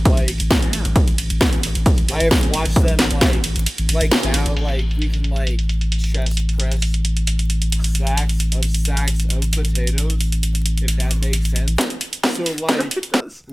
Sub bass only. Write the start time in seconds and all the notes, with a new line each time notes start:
0.17 A1
0.28 A1
0.40 A1
0.62 A1
0.73 A1
0.85 A1
1.08 A1
1.18 A1
1.30 A1
1.53 A1
1.63 A1
1.75 A1
1.98 A1
2.08 A1
2.20 A1
2.43 A1
2.54 A1
2.65 A1
2.88 A1
2.99 A1
3.11 A1
3.33 A1
3.44 A1
3.56 A1
3.78 A1
3.89 A1
4.01 A1
4.23 A1
4.34 A1
4.46 A1
4.57 A1